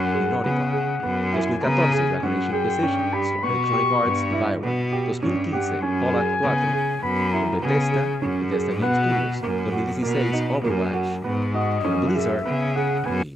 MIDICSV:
0, 0, Header, 1, 4, 480
1, 0, Start_track
1, 0, Tempo, 600601
1, 2266, Time_signature, 5, 2, 24, 8
1, 10577, End_track
2, 0, Start_track
2, 0, Title_t, "Clarinet"
2, 0, Program_c, 0, 71
2, 0, Note_on_c, 0, 78, 97
2, 556, Note_off_c, 0, 78, 0
2, 572, Note_on_c, 0, 78, 96
2, 1061, Note_on_c, 0, 80, 80
2, 1073, Note_off_c, 0, 78, 0
2, 1301, Note_on_c, 0, 82, 95
2, 1313, Note_off_c, 0, 80, 0
2, 1538, Note_off_c, 0, 82, 0
2, 1543, Note_on_c, 0, 80, 88
2, 1785, Note_on_c, 0, 78, 85
2, 1797, Note_off_c, 0, 80, 0
2, 2012, Note_off_c, 0, 78, 0
2, 2016, Note_on_c, 0, 79, 101
2, 2502, Note_on_c, 0, 83, 102
2, 2514, Note_off_c, 0, 79, 0
2, 2743, Note_on_c, 0, 85, 117
2, 2755, Note_off_c, 0, 83, 0
2, 3700, Note_off_c, 0, 85, 0
2, 4419, Note_on_c, 0, 78, 84
2, 4642, Note_off_c, 0, 78, 0
2, 4653, Note_on_c, 0, 80, 99
2, 5583, Note_off_c, 0, 80, 0
2, 5615, Note_on_c, 0, 83, 99
2, 5849, Note_on_c, 0, 82, 97
2, 5861, Note_off_c, 0, 83, 0
2, 6093, Note_off_c, 0, 82, 0
2, 6106, Note_on_c, 0, 80, 84
2, 6791, Note_off_c, 0, 80, 0
2, 7054, Note_on_c, 0, 78, 116
2, 7506, Note_off_c, 0, 78, 0
2, 9230, Note_on_c, 0, 75, 98
2, 9654, Note_on_c, 0, 78, 64
2, 9666, Note_off_c, 0, 75, 0
2, 9710, Note_on_c, 0, 76, 94
2, 9722, Note_off_c, 0, 78, 0
2, 10188, Note_off_c, 0, 76, 0
2, 10192, Note_on_c, 0, 78, 96
2, 10429, Note_on_c, 0, 80, 96
2, 10441, Note_off_c, 0, 78, 0
2, 10577, Note_off_c, 0, 80, 0
2, 10577, End_track
3, 0, Start_track
3, 0, Title_t, "Grand piano"
3, 0, Program_c, 1, 0
3, 112, Note_on_c, 1, 68, 75
3, 247, Note_off_c, 1, 68, 0
3, 350, Note_on_c, 1, 59, 81
3, 485, Note_off_c, 1, 59, 0
3, 585, Note_on_c, 1, 68, 72
3, 721, Note_off_c, 1, 68, 0
3, 823, Note_on_c, 1, 59, 82
3, 960, Note_off_c, 1, 59, 0
3, 1060, Note_on_c, 1, 64, 76
3, 1197, Note_off_c, 1, 64, 0
3, 1304, Note_on_c, 1, 59, 80
3, 1440, Note_off_c, 1, 59, 0
3, 1541, Note_on_c, 1, 68, 75
3, 1677, Note_off_c, 1, 68, 0
3, 1783, Note_on_c, 1, 61, 82
3, 1918, Note_off_c, 1, 61, 0
3, 2022, Note_on_c, 1, 68, 79
3, 2158, Note_off_c, 1, 68, 0
3, 2262, Note_on_c, 1, 61, 86
3, 2397, Note_off_c, 1, 61, 0
3, 2501, Note_on_c, 1, 67, 77
3, 2636, Note_off_c, 1, 67, 0
3, 2738, Note_on_c, 1, 59, 77
3, 2873, Note_off_c, 1, 59, 0
3, 2978, Note_on_c, 1, 67, 75
3, 3113, Note_off_c, 1, 67, 0
3, 3215, Note_on_c, 1, 59, 71
3, 3351, Note_off_c, 1, 59, 0
3, 3455, Note_on_c, 1, 64, 80
3, 3591, Note_off_c, 1, 64, 0
3, 3698, Note_on_c, 1, 59, 77
3, 3833, Note_off_c, 1, 59, 0
3, 3934, Note_on_c, 1, 67, 74
3, 4070, Note_off_c, 1, 67, 0
3, 4176, Note_on_c, 1, 61, 85
3, 4311, Note_off_c, 1, 61, 0
3, 4419, Note_on_c, 1, 67, 82
3, 4553, Note_off_c, 1, 67, 0
3, 4659, Note_on_c, 1, 61, 81
3, 4793, Note_off_c, 1, 61, 0
3, 4899, Note_on_c, 1, 68, 79
3, 5033, Note_off_c, 1, 68, 0
3, 5142, Note_on_c, 1, 59, 73
3, 5275, Note_off_c, 1, 59, 0
3, 5381, Note_on_c, 1, 68, 68
3, 5514, Note_off_c, 1, 68, 0
3, 5617, Note_on_c, 1, 59, 74
3, 5751, Note_off_c, 1, 59, 0
3, 5856, Note_on_c, 1, 64, 74
3, 5991, Note_off_c, 1, 64, 0
3, 6093, Note_on_c, 1, 59, 81
3, 6229, Note_off_c, 1, 59, 0
3, 6328, Note_on_c, 1, 68, 75
3, 6465, Note_off_c, 1, 68, 0
3, 6569, Note_on_c, 1, 61, 85
3, 6706, Note_off_c, 1, 61, 0
3, 6811, Note_on_c, 1, 68, 84
3, 6948, Note_off_c, 1, 68, 0
3, 7050, Note_on_c, 1, 59, 99
3, 7187, Note_off_c, 1, 59, 0
3, 7288, Note_on_c, 1, 66, 78
3, 7426, Note_off_c, 1, 66, 0
3, 7534, Note_on_c, 1, 58, 81
3, 7671, Note_off_c, 1, 58, 0
3, 7770, Note_on_c, 1, 66, 72
3, 7908, Note_off_c, 1, 66, 0
3, 8013, Note_on_c, 1, 58, 85
3, 8151, Note_off_c, 1, 58, 0
3, 8259, Note_on_c, 1, 63, 80
3, 8395, Note_off_c, 1, 63, 0
3, 8499, Note_on_c, 1, 58, 82
3, 8635, Note_off_c, 1, 58, 0
3, 8736, Note_on_c, 1, 66, 75
3, 8874, Note_off_c, 1, 66, 0
3, 8984, Note_on_c, 1, 59, 78
3, 9120, Note_off_c, 1, 59, 0
3, 9225, Note_on_c, 1, 66, 78
3, 9361, Note_off_c, 1, 66, 0
3, 9467, Note_on_c, 1, 61, 96
3, 9603, Note_off_c, 1, 61, 0
3, 9710, Note_on_c, 1, 68, 76
3, 9845, Note_off_c, 1, 68, 0
3, 9951, Note_on_c, 1, 59, 78
3, 10086, Note_off_c, 1, 59, 0
3, 10197, Note_on_c, 1, 68, 81
3, 10331, Note_off_c, 1, 68, 0
3, 10435, Note_on_c, 1, 59, 84
3, 10570, Note_off_c, 1, 59, 0
3, 10577, End_track
4, 0, Start_track
4, 0, Title_t, "Cello"
4, 0, Program_c, 2, 42
4, 0, Note_on_c, 2, 42, 109
4, 275, Note_off_c, 2, 42, 0
4, 350, Note_on_c, 2, 49, 85
4, 756, Note_off_c, 2, 49, 0
4, 817, Note_on_c, 2, 42, 100
4, 1227, Note_off_c, 2, 42, 0
4, 1299, Note_on_c, 2, 49, 102
4, 1708, Note_off_c, 2, 49, 0
4, 1778, Note_on_c, 2, 42, 89
4, 2256, Note_on_c, 2, 43, 98
4, 2268, Note_off_c, 2, 42, 0
4, 2664, Note_off_c, 2, 43, 0
4, 2737, Note_on_c, 2, 47, 92
4, 3144, Note_off_c, 2, 47, 0
4, 3216, Note_on_c, 2, 43, 106
4, 3623, Note_off_c, 2, 43, 0
4, 3699, Note_on_c, 2, 47, 96
4, 4104, Note_off_c, 2, 47, 0
4, 4174, Note_on_c, 2, 43, 87
4, 4654, Note_on_c, 2, 42, 105
4, 4666, Note_off_c, 2, 43, 0
4, 5061, Note_off_c, 2, 42, 0
4, 5134, Note_on_c, 2, 49, 86
4, 5541, Note_off_c, 2, 49, 0
4, 5607, Note_on_c, 2, 42, 107
4, 6017, Note_off_c, 2, 42, 0
4, 6089, Note_on_c, 2, 49, 98
4, 6499, Note_off_c, 2, 49, 0
4, 6567, Note_on_c, 2, 42, 93
4, 7054, Note_on_c, 2, 47, 111
4, 7066, Note_off_c, 2, 42, 0
4, 7463, Note_off_c, 2, 47, 0
4, 7537, Note_on_c, 2, 42, 90
4, 7946, Note_off_c, 2, 42, 0
4, 8017, Note_on_c, 2, 47, 106
4, 8427, Note_off_c, 2, 47, 0
4, 8504, Note_on_c, 2, 42, 100
4, 8911, Note_off_c, 2, 42, 0
4, 8986, Note_on_c, 2, 44, 97
4, 9469, Note_on_c, 2, 42, 103
4, 9481, Note_off_c, 2, 44, 0
4, 9876, Note_off_c, 2, 42, 0
4, 9952, Note_on_c, 2, 49, 90
4, 10359, Note_off_c, 2, 49, 0
4, 10439, Note_on_c, 2, 42, 110
4, 10577, Note_off_c, 2, 42, 0
4, 10577, End_track
0, 0, End_of_file